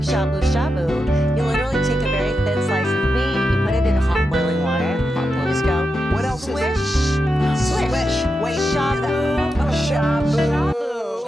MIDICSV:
0, 0, Header, 1, 4, 480
1, 0, Start_track
1, 0, Tempo, 652174
1, 1270, Time_signature, 4, 2, 24, 8
1, 7897, End_track
2, 0, Start_track
2, 0, Title_t, "Alto saxophone"
2, 0, Program_c, 0, 65
2, 53, Note_on_c, 0, 62, 87
2, 284, Note_off_c, 0, 62, 0
2, 307, Note_on_c, 0, 60, 91
2, 570, Note_off_c, 0, 60, 0
2, 792, Note_on_c, 0, 62, 87
2, 1024, Note_on_c, 0, 66, 87
2, 1035, Note_off_c, 0, 62, 0
2, 1128, Note_off_c, 0, 66, 0
2, 1133, Note_on_c, 0, 69, 89
2, 1191, Note_off_c, 0, 69, 0
2, 1281, Note_on_c, 0, 71, 111
2, 1499, Note_off_c, 0, 71, 0
2, 1510, Note_on_c, 0, 72, 99
2, 1616, Note_on_c, 0, 71, 101
2, 1627, Note_off_c, 0, 72, 0
2, 1971, Note_off_c, 0, 71, 0
2, 1975, Note_on_c, 0, 69, 101
2, 2092, Note_on_c, 0, 67, 100
2, 2103, Note_off_c, 0, 69, 0
2, 2461, Note_off_c, 0, 67, 0
2, 2468, Note_on_c, 0, 67, 101
2, 2693, Note_off_c, 0, 67, 0
2, 2708, Note_on_c, 0, 64, 91
2, 2940, Note_on_c, 0, 67, 87
2, 2951, Note_off_c, 0, 64, 0
2, 3050, Note_off_c, 0, 67, 0
2, 3054, Note_on_c, 0, 69, 92
2, 3112, Note_off_c, 0, 69, 0
2, 3191, Note_on_c, 0, 71, 105
2, 3429, Note_on_c, 0, 72, 100
2, 3440, Note_off_c, 0, 71, 0
2, 3540, Note_on_c, 0, 71, 97
2, 3551, Note_off_c, 0, 72, 0
2, 3904, Note_on_c, 0, 69, 94
2, 3915, Note_off_c, 0, 71, 0
2, 4009, Note_off_c, 0, 69, 0
2, 4014, Note_on_c, 0, 67, 101
2, 4357, Note_off_c, 0, 67, 0
2, 4382, Note_on_c, 0, 67, 91
2, 4648, Note_off_c, 0, 67, 0
2, 4864, Note_on_c, 0, 69, 94
2, 4979, Note_on_c, 0, 67, 95
2, 4990, Note_off_c, 0, 69, 0
2, 5349, Note_on_c, 0, 66, 98
2, 5360, Note_off_c, 0, 67, 0
2, 5826, Note_off_c, 0, 66, 0
2, 5831, Note_on_c, 0, 64, 96
2, 6309, Note_on_c, 0, 67, 100
2, 6320, Note_off_c, 0, 64, 0
2, 6781, Note_off_c, 0, 67, 0
2, 6786, Note_on_c, 0, 67, 82
2, 6896, Note_off_c, 0, 67, 0
2, 6901, Note_on_c, 0, 66, 88
2, 7011, Note_off_c, 0, 66, 0
2, 7156, Note_on_c, 0, 64, 83
2, 7258, Note_off_c, 0, 64, 0
2, 7262, Note_on_c, 0, 62, 92
2, 7601, Note_off_c, 0, 62, 0
2, 7637, Note_on_c, 0, 64, 81
2, 7690, Note_off_c, 0, 64, 0
2, 7751, Note_on_c, 0, 66, 85
2, 7897, Note_off_c, 0, 66, 0
2, 7897, End_track
3, 0, Start_track
3, 0, Title_t, "Nylon-string guitar"
3, 0, Program_c, 1, 24
3, 0, Note_on_c, 1, 45, 60
3, 52, Note_on_c, 1, 57, 58
3, 56, Note_on_c, 1, 60, 64
3, 61, Note_on_c, 1, 66, 67
3, 202, Note_off_c, 1, 57, 0
3, 204, Note_off_c, 1, 60, 0
3, 206, Note_off_c, 1, 66, 0
3, 282, Note_off_c, 1, 45, 0
3, 300, Note_on_c, 1, 50, 53
3, 305, Note_on_c, 1, 57, 51
3, 305, Note_on_c, 1, 60, 57
3, 308, Note_on_c, 1, 66, 59
3, 628, Note_off_c, 1, 57, 0
3, 629, Note_off_c, 1, 60, 0
3, 630, Note_off_c, 1, 66, 0
3, 651, Note_on_c, 1, 57, 63
3, 655, Note_on_c, 1, 66, 72
3, 657, Note_on_c, 1, 60, 65
3, 762, Note_off_c, 1, 50, 0
3, 791, Note_on_c, 1, 45, 51
3, 982, Note_off_c, 1, 57, 0
3, 983, Note_off_c, 1, 60, 0
3, 984, Note_off_c, 1, 66, 0
3, 1021, Note_on_c, 1, 57, 59
3, 1027, Note_on_c, 1, 60, 58
3, 1031, Note_on_c, 1, 66, 59
3, 1166, Note_off_c, 1, 57, 0
3, 1170, Note_off_c, 1, 60, 0
3, 1171, Note_off_c, 1, 66, 0
3, 1246, Note_off_c, 1, 45, 0
3, 1271, Note_on_c, 1, 55, 58
3, 1271, Note_on_c, 1, 59, 61
3, 1273, Note_on_c, 1, 62, 56
3, 1278, Note_on_c, 1, 66, 67
3, 1592, Note_off_c, 1, 59, 0
3, 1593, Note_off_c, 1, 62, 0
3, 1596, Note_off_c, 1, 66, 0
3, 1611, Note_on_c, 1, 59, 63
3, 1615, Note_on_c, 1, 62, 61
3, 1618, Note_on_c, 1, 66, 63
3, 1727, Note_off_c, 1, 55, 0
3, 1749, Note_on_c, 1, 50, 53
3, 1823, Note_off_c, 1, 59, 0
3, 1825, Note_off_c, 1, 62, 0
3, 1826, Note_off_c, 1, 66, 0
3, 1878, Note_on_c, 1, 59, 63
3, 1885, Note_on_c, 1, 62, 61
3, 1889, Note_on_c, 1, 66, 67
3, 2076, Note_off_c, 1, 59, 0
3, 2080, Note_off_c, 1, 62, 0
3, 2080, Note_off_c, 1, 66, 0
3, 2088, Note_on_c, 1, 55, 68
3, 2091, Note_on_c, 1, 59, 57
3, 2094, Note_on_c, 1, 64, 71
3, 2206, Note_off_c, 1, 50, 0
3, 2230, Note_on_c, 1, 48, 55
3, 2421, Note_off_c, 1, 55, 0
3, 2422, Note_off_c, 1, 59, 0
3, 2424, Note_off_c, 1, 64, 0
3, 2454, Note_on_c, 1, 55, 65
3, 2457, Note_on_c, 1, 59, 56
3, 2461, Note_on_c, 1, 64, 65
3, 2687, Note_off_c, 1, 48, 0
3, 2704, Note_on_c, 1, 43, 53
3, 2784, Note_off_c, 1, 55, 0
3, 2786, Note_off_c, 1, 59, 0
3, 2787, Note_off_c, 1, 64, 0
3, 2832, Note_on_c, 1, 55, 60
3, 2836, Note_on_c, 1, 59, 55
3, 2838, Note_on_c, 1, 64, 63
3, 3154, Note_off_c, 1, 55, 0
3, 3154, Note_off_c, 1, 59, 0
3, 3156, Note_off_c, 1, 64, 0
3, 3164, Note_off_c, 1, 43, 0
3, 3184, Note_on_c, 1, 53, 57
3, 3187, Note_on_c, 1, 57, 55
3, 3190, Note_on_c, 1, 60, 54
3, 3194, Note_on_c, 1, 64, 67
3, 3510, Note_off_c, 1, 57, 0
3, 3513, Note_off_c, 1, 60, 0
3, 3514, Note_off_c, 1, 64, 0
3, 3525, Note_on_c, 1, 57, 63
3, 3530, Note_on_c, 1, 60, 66
3, 3531, Note_on_c, 1, 64, 67
3, 3644, Note_off_c, 1, 53, 0
3, 3668, Note_on_c, 1, 48, 58
3, 3740, Note_off_c, 1, 57, 0
3, 3742, Note_off_c, 1, 60, 0
3, 3742, Note_off_c, 1, 64, 0
3, 3795, Note_on_c, 1, 60, 65
3, 3798, Note_on_c, 1, 57, 65
3, 3802, Note_on_c, 1, 64, 68
3, 4115, Note_off_c, 1, 60, 0
3, 4117, Note_off_c, 1, 57, 0
3, 4117, Note_off_c, 1, 64, 0
3, 4126, Note_off_c, 1, 48, 0
3, 4146, Note_on_c, 1, 51, 54
3, 4148, Note_on_c, 1, 57, 55
3, 4150, Note_on_c, 1, 60, 58
3, 4153, Note_on_c, 1, 67, 61
3, 4290, Note_off_c, 1, 57, 0
3, 4292, Note_off_c, 1, 60, 0
3, 4293, Note_off_c, 1, 67, 0
3, 4372, Note_on_c, 1, 57, 64
3, 4376, Note_on_c, 1, 60, 60
3, 4378, Note_on_c, 1, 67, 64
3, 4605, Note_off_c, 1, 51, 0
3, 4607, Note_off_c, 1, 57, 0
3, 4609, Note_off_c, 1, 60, 0
3, 4609, Note_off_c, 1, 67, 0
3, 4758, Note_on_c, 1, 57, 53
3, 4761, Note_on_c, 1, 60, 52
3, 4764, Note_on_c, 1, 67, 62
3, 5077, Note_off_c, 1, 57, 0
3, 5077, Note_off_c, 1, 60, 0
3, 5079, Note_off_c, 1, 67, 0
3, 5112, Note_on_c, 1, 50, 57
3, 5117, Note_on_c, 1, 57, 58
3, 5119, Note_on_c, 1, 60, 57
3, 5434, Note_off_c, 1, 57, 0
3, 5437, Note_off_c, 1, 60, 0
3, 5452, Note_on_c, 1, 57, 61
3, 5458, Note_on_c, 1, 60, 59
3, 5461, Note_on_c, 1, 66, 69
3, 5568, Note_off_c, 1, 50, 0
3, 5597, Note_on_c, 1, 45, 56
3, 5664, Note_off_c, 1, 57, 0
3, 5665, Note_off_c, 1, 60, 0
3, 5667, Note_off_c, 1, 66, 0
3, 5718, Note_on_c, 1, 57, 69
3, 5723, Note_on_c, 1, 60, 68
3, 5724, Note_on_c, 1, 66, 66
3, 5916, Note_off_c, 1, 57, 0
3, 5918, Note_off_c, 1, 60, 0
3, 5919, Note_off_c, 1, 66, 0
3, 5931, Note_on_c, 1, 59, 60
3, 5935, Note_on_c, 1, 62, 55
3, 5939, Note_on_c, 1, 67, 71
3, 6050, Note_off_c, 1, 45, 0
3, 6066, Note_on_c, 1, 52, 59
3, 6264, Note_off_c, 1, 59, 0
3, 6264, Note_off_c, 1, 62, 0
3, 6264, Note_off_c, 1, 67, 0
3, 6304, Note_on_c, 1, 59, 61
3, 6307, Note_on_c, 1, 62, 59
3, 6309, Note_on_c, 1, 67, 71
3, 6525, Note_off_c, 1, 52, 0
3, 6533, Note_off_c, 1, 59, 0
3, 6534, Note_off_c, 1, 62, 0
3, 6534, Note_off_c, 1, 67, 0
3, 6551, Note_on_c, 1, 47, 53
3, 6679, Note_on_c, 1, 59, 58
3, 6683, Note_on_c, 1, 62, 59
3, 6684, Note_on_c, 1, 67, 57
3, 6997, Note_off_c, 1, 59, 0
3, 6999, Note_off_c, 1, 62, 0
3, 6999, Note_off_c, 1, 67, 0
3, 7007, Note_off_c, 1, 47, 0
3, 7029, Note_on_c, 1, 50, 57
3, 7032, Note_on_c, 1, 54, 56
3, 7034, Note_on_c, 1, 57, 59
3, 7038, Note_on_c, 1, 62, 65
3, 7257, Note_off_c, 1, 54, 0
3, 7257, Note_off_c, 1, 57, 0
3, 7258, Note_off_c, 1, 62, 0
3, 7375, Note_on_c, 1, 54, 60
3, 7380, Note_on_c, 1, 57, 60
3, 7381, Note_on_c, 1, 62, 71
3, 7486, Note_off_c, 1, 50, 0
3, 7524, Note_on_c, 1, 45, 58
3, 7585, Note_off_c, 1, 54, 0
3, 7586, Note_off_c, 1, 57, 0
3, 7588, Note_off_c, 1, 62, 0
3, 7640, Note_on_c, 1, 54, 65
3, 7645, Note_on_c, 1, 57, 66
3, 7646, Note_on_c, 1, 62, 66
3, 7897, Note_off_c, 1, 45, 0
3, 7897, Note_off_c, 1, 54, 0
3, 7897, Note_off_c, 1, 57, 0
3, 7897, Note_off_c, 1, 62, 0
3, 7897, End_track
4, 0, Start_track
4, 0, Title_t, "Upright bass"
4, 0, Program_c, 2, 32
4, 0, Note_on_c, 2, 38, 95
4, 236, Note_off_c, 2, 38, 0
4, 305, Note_on_c, 2, 38, 100
4, 613, Note_off_c, 2, 38, 0
4, 646, Note_on_c, 2, 33, 83
4, 758, Note_off_c, 2, 33, 0
4, 786, Note_on_c, 2, 38, 100
4, 1094, Note_off_c, 2, 38, 0
4, 1129, Note_on_c, 2, 33, 78
4, 1240, Note_off_c, 2, 33, 0
4, 1265, Note_on_c, 2, 31, 92
4, 1675, Note_off_c, 2, 31, 0
4, 1750, Note_on_c, 2, 43, 89
4, 2158, Note_off_c, 2, 43, 0
4, 2231, Note_on_c, 2, 36, 92
4, 2537, Note_off_c, 2, 36, 0
4, 2570, Note_on_c, 2, 43, 81
4, 2681, Note_off_c, 2, 43, 0
4, 2712, Note_on_c, 2, 36, 99
4, 3018, Note_off_c, 2, 36, 0
4, 3050, Note_on_c, 2, 38, 81
4, 3161, Note_off_c, 2, 38, 0
4, 3189, Note_on_c, 2, 41, 98
4, 3598, Note_off_c, 2, 41, 0
4, 3672, Note_on_c, 2, 40, 91
4, 4080, Note_off_c, 2, 40, 0
4, 4152, Note_on_c, 2, 39, 94
4, 4458, Note_off_c, 2, 39, 0
4, 4493, Note_on_c, 2, 43, 84
4, 4603, Note_off_c, 2, 43, 0
4, 4630, Note_on_c, 2, 39, 105
4, 4937, Note_off_c, 2, 39, 0
4, 4971, Note_on_c, 2, 43, 77
4, 5082, Note_off_c, 2, 43, 0
4, 5106, Note_on_c, 2, 38, 102
4, 5516, Note_off_c, 2, 38, 0
4, 5591, Note_on_c, 2, 35, 94
4, 5999, Note_off_c, 2, 35, 0
4, 6067, Note_on_c, 2, 40, 104
4, 6375, Note_off_c, 2, 40, 0
4, 6414, Note_on_c, 2, 35, 82
4, 6523, Note_off_c, 2, 35, 0
4, 6549, Note_on_c, 2, 40, 101
4, 6856, Note_off_c, 2, 40, 0
4, 6894, Note_on_c, 2, 40, 83
4, 7003, Note_off_c, 2, 40, 0
4, 7029, Note_on_c, 2, 38, 93
4, 7438, Note_off_c, 2, 38, 0
4, 7508, Note_on_c, 2, 38, 92
4, 7897, Note_off_c, 2, 38, 0
4, 7897, End_track
0, 0, End_of_file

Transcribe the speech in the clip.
cook? shabu shabu, you literally take a very thin slice of meat, you put it in hot boiling water. Hot boiling You just go. What else is- Swish. Swish. Swish. Wait, did you hear shabu. Shabu. Shabu. Shabu,